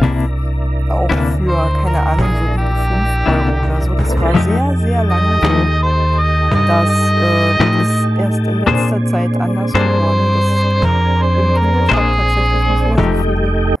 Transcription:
0.02 1.08 C2 medium
0.02 0.24 C3 medium
0.02 0.25 A#3 medium
0.02 4.13 D4 medium
0.02 0.25 D4 medium
0.02 4.16 E4 medium
0.02 0.25 E4 medium
0.02 4.31 A#4 medium
0.02 cajon bass loud
0.74 cajon slap soft
1.09 2.16 D2 medium
1.09 1.33 C3 medium
1.09 1.33 A#3 medium
1.09 1.33 D4 medium
1.09 1.32 E4 medium
1.09 cajon slap medium
1.48 1.83 C5 medium
1.83 cajon slap soft
1.84 2.20 A#4 medium
1.84 cajon slap soft
2.18 3.24 A#1 medium
2.18 2.56 G#4 medium
2.18 cajon bass medium
2.58 3.97 G4 medium
3.26 4.32 C2 medium
3.26 3.49 C3 soft
3.26 3.49 A#3 soft
3.26 3.49 D4 soft
3.26 3.48 E4 medium
3.26 cajon slap soft
3.29 cajon slap medium
3.47 cajon slap medium
3.63 cajon bass medium
3.81 cajon bass medium
3.99 cajon bass medium
4.05 4.29 A3 medium
4.05 4.31 B3 medium
4.11 4.32 C4 medium
4.11 4.34 D4 medium
4.17 4.35 E4 medium
4.17 4.37 F4 medium
4.17 cajon bass medium
4.23 4.35 G4 medium
4.23 4.36 A4 medium
4.28 4.41 B4 medium
4.28 4.42 C5 medium
4.34 5.40 F2 medium
4.34 4.56 F3 medium
4.34 4.57 A3 medium
4.34 8.63 D#4 medium
4.34 4.58 D#4 medium
4.34 4.57 G4 medium
4.34 8.64 G4 medium
4.34 8.64 A4 medium
4.34 4.43 D5 medium
4.34 cajon bass loud
4.71 cajon slap soft
5.08 5.79 D#5 medium
5.08 cajon slap soft
5.42 6.48 D#2 medium
5.42 5.66 F3 medium
5.42 5.65 A3 medium
5.42 5.65 D#4 medium
5.42 5.65 G4 medium
5.42 cajon slap loud
5.79 6.21 C5 medium
5.79 cajon slap soft
6.19 6.52 D#5 medium
6.51 7.56 G2 medium
6.51 6.88 D#5 medium
6.51 cajon bass loud
6.88 8.28 D#5 loud
6.88 cajon slap soft
7.24 cajon slap soft
7.60 8.64 A2 medium
7.60 7.82 F3 medium
7.60 7.82 A3 medium
7.60 7.81 D#4 medium
7.60 7.81 G4 medium
7.60 cajon slap loud
7.96 cajon slap soft
8.32 cajon slap soft
8.67 9.72 A#2 medium
8.67 8.88 A#3 medium
8.67 12.95 C4 medium
8.67 8.89 D4 medium
8.67 12.95 D4 medium
8.67 8.89 G#4 medium
8.67 12.96 G#4 medium
8.67 8.89 C5 loud
8.67 cajon bass loud
9.03 cajon slap soft
9.39 cajon slap soft
9.74 10.79 G2 medium
9.74 9.97 A#3 medium
9.74 9.97 D4 medium
9.74 9.97 G#4 medium
9.74 9.96 C5 medium
9.74 10.87 C5 loud
9.74 cajon slap loud
10.10 cajon slap soft
10.46 cajon slap soft
10.82 11.87 F2 medium
10.82 11.23 A#4 medium
10.82 cajon bass loud
11.22 11.59 C5 medium
11.54 cajon slap soft
11.56 11.91 A#4 medium
11.56 cajon slap soft
11.89 12.96 A#1 medium
11.89 12.12 A#3 medium
11.89 12.12 D4 medium
11.89 12.12 G#4 medium
11.89 12.11 C5 medium
11.89 cajon slap medium
11.93 12.97 G#4 loud
12.97 13.76 F1 medium
12.97 13.20 F3 medium
12.97 13.76 A3 medium
12.97 13.20 A3 medium
12.97 13.76 D#4 medium
12.97 13.20 D#4 medium
12.97 13.76 G4 medium
12.97 13.21 G4 medium
12.97 cajon bass loud
13.34 cajon slap soft
13.70 cajon slap soft

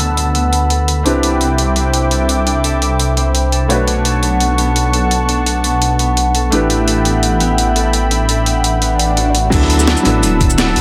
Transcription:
0.00 1.04 D2 medium
0.00 0.35 B3 medium
0.00 1.02 D4 medium
0.00 1.05 D4 medium
0.00 1.03 E4 medium
0.00 0.31 F#4 medium
0.00 1.03 F#4 medium
0.00 0.70 A4 medium
0.00 1.04 A4 medium
0.00 1.04 B4 medium
0.00 1.02 F#5 medium
0.00 1.02 A5 medium
0.00 3.66 B5 medium
0.00 1.03 E6 medium
0.00 downlifter medium
0.17 closed hi-hat medium
0.35 1.47 B3 medium
0.35 closed hi-hat medium
0.53 closed hi-hat medium
0.70 1.23 A4 medium
0.70 closed hi-hat medium
0.88 closed hi-hat medium
1.03 3.69 C2 medium
1.03 3.67 C4 medium
1.03 3.67 D4 medium
1.03 2.46 D4 medium
1.03 3.68 E4 medium
1.03 3.69 G4 medium
1.03 3.68 E5 medium
1.03 3.68 G5 medium
1.03 3.68 D6 medium
1.03 closed hi-hat medium
1.08 3.69 B4 medium
1.23 2.11 A4 medium
1.23 closed hi-hat medium
1.41 1.76 C4 medium
1.41 closed hi-hat medium
1.58 closed hi-hat medium
1.76 2.81 C4 medium
1.76 closed hi-hat medium
1.94 closed hi-hat medium
2.11 2.64 A4 medium
2.11 closed hi-hat medium
2.29 closed hi-hat medium
2.46 3.87 D4 medium
2.46 closed hi-hat medium
2.64 3.52 A4 medium
2.64 closed hi-hat medium
2.82 3.16 C4 medium
2.82 closed hi-hat medium
3.00 closed hi-hat medium
3.17 4.29 C4 medium
3.17 closed hi-hat medium
3.35 closed hi-hat medium
3.52 4.05 A4 medium
3.52 closed hi-hat medium
3.68 6.51 B1 medium
3.68 6.49 A3 medium
3.68 6.50 D4 medium
3.68 6.51 F#4 medium
3.68 6.50 C#5 medium
3.68 6.50 F#5 medium
3.68 6.50 A5 medium
3.68 6.50 C#6 medium
3.68 closed hi-hat medium
3.72 6.52 B4 medium
3.87 5.28 D4 medium
3.87 closed hi-hat medium
4.05 4.93 A4 medium
4.05 closed hi-hat medium
4.23 4.58 B3 medium
4.23 closed hi-hat medium
4.40 closed hi-hat medium
4.58 5.64 B3 medium
4.58 closed hi-hat medium
4.76 closed hi-hat medium
4.93 5.46 A4 medium
4.93 closed hi-hat medium
5.11 closed hi-hat medium
5.29 6.69 D4 medium
5.29 closed hi-hat medium
5.46 6.34 A4 medium
5.46 closed hi-hat medium
5.64 5.99 B3 medium
5.64 closed hi-hat medium
5.82 closed hi-hat medium
5.99 7.05 B3 medium
5.99 closed hi-hat medium
6.17 closed hi-hat medium
6.35 6.87 A4 medium
6.35 closed hi-hat medium
6.50 9.51 A1 medium
6.50 9.32 A3 medium
6.50 9.32 D4 medium
6.50 9.33 E4 medium
6.50 9.33 G4 medium
6.50 9.49 E5 medium
6.50 9.49 G5 medium
6.50 9.49 B5 medium
6.50 closed hi-hat medium
6.55 9.34 B4 medium
6.70 8.11 D4 medium
6.70 closed hi-hat medium
6.88 7.75 A4 medium
6.88 closed hi-hat medium
7.05 7.40 B3 medium
7.05 closed hi-hat medium
7.23 closed hi-hat medium
7.40 8.46 B3 medium
7.40 closed hi-hat medium
7.58 closed hi-hat medium
7.76 8.28 A4 medium
7.76 closed hi-hat medium
7.93 closed hi-hat medium
8.11 9.52 D4 medium
8.11 closed hi-hat medium
8.29 10.48 A4 medium
8.29 closed hi-hat medium
8.46 8.81 B3 medium
8.46 closed hi-hat medium
8.64 closed hi-hat medium
8.82 10.81 B3 medium
8.82 closed hi-hat medium
8.82 swell medium
8.99 closed hi-hat medium
9.17 10.75 F#4 medium
9.17 closed hi-hat medium
9.35 closed hi-hat medium
9.50 9.96 D2 loud
9.50 10.01 F#3 medium
9.50 10.03 B3 medium
9.50 10.03 D4 medium
9.50 10.81 D4 medium
9.50 10.04 E4 medium
9.50 10.81 F#5 medium
9.50 10.81 A5 medium
9.50 10.81 B5 medium
9.50 10.81 E6 medium
9.50 kick loud
9.50 closed hi-hat medium
9.50 crash loud
9.50 shaker medium
9.55 10.04 A4 loud
9.62 snare soft
9.70 closed hi-hat medium
9.79 snare medium
9.79 shaker medium
9.87 10.58 D5 loud
9.87 snare loud
9.87 closed hi-hat medium
9.97 shaker soft
10.03 10.24 A1 loud
10.03 10.81 F#3 medium
10.03 10.81 B3 medium
10.03 10.81 D4 medium
10.03 10.81 E4 medium
10.03 snare soft
10.03 closed hi-hat medium
10.03 closed hi-hat loud
10.07 10.81 A4 medium
10.23 10.75 D1 loud
10.23 closed hi-hat medium
10.23 shaker soft
10.41 10.81 A3 medium
10.41 kick loud
10.41 closed hi-hat medium
10.41 closed hi-hat loud
10.41 shaker soft
10.50 shaker medium
10.58 10.81 D5 loud
10.58 snare loud
10.58 closed hi-hat medium
10.58 shaker medium
10.67 snare medium
10.76 10.81 B1 loud
10.76 10.81 F#4 medium
10.76 closed hi-hat loud
10.76 closed hi-hat medium

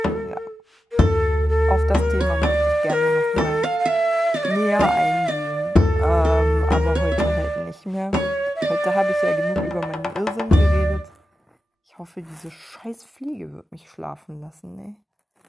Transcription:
0.00 0.47 A4 medium
0.00 0.52 A4 medium
0.04 darbuka tek medium
0.04 frame drum medium
0.92 1.03 A#4 medium
0.99 2.69 D2 medium
0.99 2.01 A4 medium
0.99 1.48 A4 medium
0.99 darbuka dum medium
0.99 frame drum medium
1.47 1.93 A4 medium
1.47 darbuka ka soft
1.94 2.89 A#4 medium
1.94 2.22 A#4 medium
1.94 darbuka tek medium
1.94 frame drum medium
2.20 2.46 C#5 medium
2.20 2.49 C#5 medium
2.42 3.42 D5 medium
2.42 2.94 D5 medium
2.42 darbuka tek medium
2.42 frame drum medium
2.90 3.44 A#4 medium
2.90 3.42 A#4 medium
3.36 4.55 A4 medium
3.36 darbuka tek medium
3.36 frame drum medium
3.41 3.66 A4 medium
3.64 3.92 F5 medium
3.64 3.79 F5 medium
3.79 3.90 F5 medium
3.85 4.77 E5 medium
3.85 4.38 E5 loud
3.85 darbuka ka soft
4.34 4.44 D5 medium
4.34 4.45 D5 medium
4.43 4.52 C#5 medium
4.43 5.28 D5 medium
4.51 4.57 D#5 medium
4.56 4.86 D5 medium
4.79 5.69 F5 medium
4.79 darbuka tek medium
4.79 frame drum medium
4.85 5.33 F5 medium
5.28 6.27 D5 medium
5.28 5.78 D5 medium
5.75 7.46 D2 medium
5.75 6.24 A4 medium
5.75 6.22 A4 medium
5.75 frame drum medium
5.75 darbuka dum medium
6.24 6.73 A4 medium
6.24 6.28 A#4 medium
6.71 6.98 A#4 medium
6.71 6.96 A#4 medium
6.71 darbuka tek medium
6.71 frame drum medium
6.95 7.13 C#5 medium
6.95 7.21 C#5 medium
7.12 7.19 E5 soft
7.18 7.63 D5 medium
7.18 7.67 D5 medium
7.18 darbuka tek medium
7.18 frame drum medium
8.13 8.63 C#5 medium
8.13 8.53 C#5 medium
8.13 darbuka tek medium
8.13 frame drum medium
8.56 8.63 E5 medium
8.61 10.01 D5 medium
8.61 8.67 D#5 medium
8.61 darbuka ka soft
8.66 10.05 D5 loud
9.11 darbuka ka soft
9.56 darbuka tek soft
9.56 frame drum medium
9.71 darbuka ka soft
9.83 darbuka tek medium
9.94 darbuka ka medium
10.05 darbuka tek medium
10.16 darbuka ka medium
10.27 darbuka tek medium
10.40 darbuka ka medium
10.51 10.96 D2 medium
10.51 10.97 D5 medium
10.51 frame drum medium
10.51 darbuka dum medium

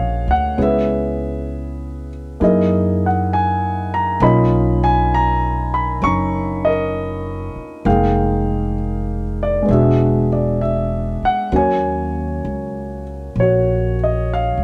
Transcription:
0.00 0.25 A#1 soft
0.00 0.59 F3 soft
0.00 0.56 A#3 soft
0.00 0.57 C#4 soft
0.00 0.56 G#4 soft
0.00 0.59 C#5 medium
0.00 0.60 D#5 medium
0.00 0.31 F5 medium
0.00 0.31 F#5 medium
0.00 0.60 G#5 medium
0.28 0.56 D2 medium
0.28 0.60 F#5 medium
0.57 2.36 C#2 medium
0.57 2.40 B3 soft
0.57 2.40 C#4 soft
0.57 2.40 E4 soft
0.57 2.41 G#4 soft
0.62 2.39 B4 soft
0.62 2.09 E5 medium
2.40 4.18 F#2 medium
2.40 4.20 A#3 soft
2.40 4.21 D#4 soft
2.40 4.23 E4 soft
2.40 4.23 G#4 soft
2.40 3.05 D#5 medium
2.44 4.20 A#4 soft
3.06 3.34 F#5 soft
3.33 3.89 G#5 medium
3.94 4.24 A#5 medium
4.20 5.99 B1 medium
4.20 7.84 A#3 soft
4.20 6.01 C#4 soft
4.20 6.04 D#4 soft
4.20 7.86 F4 medium
4.20 6.00 D#5 soft
4.20 4.79 B5 medium
4.84 5.11 G#5 medium
5.14 5.71 A#5 medium
5.74 6.01 B5 medium
6.02 7.51 F#1 medium
6.02 7.85 C#4 soft
6.02 7.82 A#5 soft
6.02 6.67 C#6 medium
6.06 7.84 D#4 soft
6.65 7.83 A#4 soft
6.65 7.89 D#5 medium
7.56 muted upright bass stroke soft
7.85 9.64 F1 medium
7.85 9.61 G#3 soft
7.85 9.68 A#3 soft
7.85 9.68 D#4 soft
7.85 9.65 G#4 soft
7.85 8.73 F5 medium
7.85 9.68 G5 medium
9.43 9.71 D5 medium
9.62 11.49 G#3 soft
9.62 11.50 B3 soft
9.68 11.18 E1 medium
9.68 11.53 D4 soft
9.68 11.49 G#4 soft
9.68 10.27 E5 medium
9.73 11.52 F#4 soft
10.33 10.62 D5 medium
10.61 11.24 E5 medium
11.23 11.51 F#5 medium
11.23 muted upright bass stroke soft
11.52 12.40 D#2 medium
11.52 14.63 F#3 soft
11.52 14.63 A#3 soft
11.52 14.63 C#4 soft
11.52 13.40 F#4 soft
11.56 13.34 C#5 soft
11.56 13.04 G#5 medium
12.45 13.32 C#2 medium
13.36 14.53 A#1 medium
13.40 14.63 F#4 soft
13.40 13.95 C#5 medium
14.04 14.31 D#5 medium
14.34 14.63 F5 medium
14.57 14.63 C#2 soft

